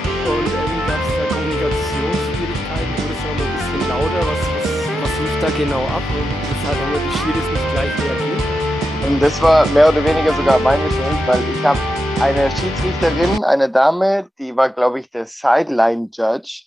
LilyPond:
<<
  \new Staff \with { instrumentName = "Analog synth lead" } { \time 4/4 \key f \mixolydian \tempo 4 = 144 g'8 f'8 a'8. a'16 c''8 c''8 bes'8 a'8~ | a'4. r2 r8 | g'8 f'8 a'8. a'16 c''8 c''8 bes'8 a'8~ | a'4. r2 r8 |
g'8 f'8 a'8. a'16 c''8 c''8 bes'8 a'8~ | a'4. r2 r8 | g'8 f'8 a'8 g'2~ g'8~ | g'2. r4 | }
  \new Staff \with { instrumentName = "Overdriven electric guitar" } { \time 4/4 \key f \mixolydian <f c' f' a'>8 <c' f' a'>8 <f c' f' a'>8 <c' f' a'>8 <g c' ees' g'>8 <c' ees' g'>8 <g c' ees' g'>4 | <f a d' a'>8 <a d' a'>8 <f a d' a'>8 <a d' a'>8 <b d' g'>8 <d' g'>8 <b d' g'>4 | <f c' f' a'>8 <c' f' a'>8 <f c' f' a'>8 <c' f' a'>8 <g c' ees' g'>8 <c' ees' g'>8 <g c' ees' g'>4 | <f a d' a'>8 <a d' a'>8 <f a d' a'>8 <a d' a'>8 <b d' g'>8 <d' g'>8 <b d' g'>4 |
<f c' f' a'>8 <c' f' a'>8 <f c' f' a'>8 <c' f' a'>8 <g c' ees' g'>8 <c' ees' g'>8 <g c' ees' g'>4 | <f a d' a'>8 <a d' a'>8 <f a d' a'>8 <a d' a'>8 <b d' g'>8 <d' g'>8 <b d' g'>4 | <f c' f' a'>8 <c' f' a'>8 <f c' f' a'>8 <c' f' a'>8 <g c' ees' g'>8 <c' ees' g'>8 <g c' ees' g'>4 | <f a d' a'>8 <a d' a'>8 <f a d' a'>8 <a d' a'>8 <b d' g'>8 <d' g'>8 <e c' e' g'>4 | }
  \new Staff \with { instrumentName = "Overdriven electric guitar" } { \time 4/4 \key f \mixolydian <f a c' f'>8 <a c' f'>8 <f a c' f'>8 <a c' f'>8 <ees g c' ees'>8 <g c' ees'>4 <g c' ees'>8 | <d f a d'>8 <f a d'>8 <d f a d'>8 <f a d'>8 <g, d g b d'>8 <g b d'>4 <g b d'>8 | <f a c' f'>8 <a c' f'>8 <f a c' f'>8 <a c' f'>8 <ees g c' ees'>8 <g c' ees'>4 <g c' ees'>8 | <d f a d'>8 <f a d'>8 <d f a d'>8 <f a d'>8 <g, d g b d'>8 <g b d'>4 <g b d'>8 |
<f a c' f'>8 <a c' f'>8 <f a c' f'>8 <a c' f'>8 <ees g c' ees'>8 <g c' ees'>4 <g c' ees'>8 | <d f a d'>8 <f a d'>8 <d f a d'>8 <f a d'>8 <g, d g b d'>8 <g b d'>4 <g b d'>8 | <f a c' f'>8 <a c' f'>8 <f a c' f'>8 <a c' f'>8 <ees g c' ees'>8 <g c' ees'>4 <g c' ees'>8 | <d f a d'>8 <f a d'>8 <d f a d'>8 <f a d'>8 <g, d g b d'>8 <g b d'>8 <c g c' e'>8 <g c' e'>8 | }
  \new Staff \with { instrumentName = "Fingered electric bass" } { \clef bass \time 4/4 \key f \mixolydian f,,8 f,,8 f,,8 f,,8 ees,4 ees,8 c,8 | d,8 d,8 d,8 ges,,8 g,,8 b,,8 g,,8 g,,8 | f,,8 f,,8 f,,8 f,8 ees,4 ees,8 ees8 | d,8 d,8 d,8 f,,8 g,,8 b,,8 g,,8 g,,8 |
f,,8 f,,8 f,,8 f,,8 ees,4 ees,8 ees8 | d,8 d,8 d,8 d,8 g,,8 b,,8 g,,8 g,,8 | f,,8 f,,8 f,,8 f,8 ees,4 ees,8 ees8 | d,8 d,8 d,8 f,,8 g,,8 d,8 c,8 c,8 | }
  \new DrumStaff \with { instrumentName = "Drums" } \drummode { \time 4/4 <cymc bd>8 hh8 <hh sn>8 <hh bd>8 <hh bd>8 <hh bd>8 <hh sn>8 hh8 | <hh bd>8 hh8 <hh sn>8 <hh bd>8 <hh bd>8 <hh bd>8 <hh sn>8 hh8 | <hh bd>8 hh8 <hh sn>8 <hh bd>8 <hh bd>8 <hh bd>8 <hh sn>8 hh8 | <hh bd>8 hh8 <hh sn>8 <hh bd>8 bd16 bd16 bd16 bd16 bd16 sn16 bd16 sn16 |
<hh bd>8 hh8 <hh sn>8 <hh bd>8 <hh bd>8 <hh bd>8 <hh sn>8 hh8 | <hh bd>8 hh8 <hh sn>8 <hh bd>8 <hh bd>16 sn16 <hh bd>8 <hh sn>8 hh8 | <hh bd>8 hh8 <hh sn>8 <hh bd>8 <hh bd>16 sn16 <hh bd>8 <hh sn>8 hh8 | <hh bd>8 hh8 <hh sn>8 <hh bd>8 <hh bd>8 <hh bd>8 sn8 sn16 sn16 | }
>>